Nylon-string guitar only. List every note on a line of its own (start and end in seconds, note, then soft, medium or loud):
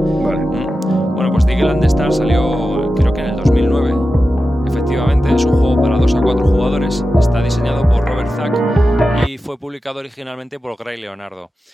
1.61 1.84 D#4 medium
1.84 2.06 F4 medium
2.07 2.29 F#4 medium
2.30 2.74 F4 medium
2.76 3.42 G#4 medium
8.53 8.75 A#4 medium
8.76 9.20 G#4 medium
9.22 9.28 F4 medium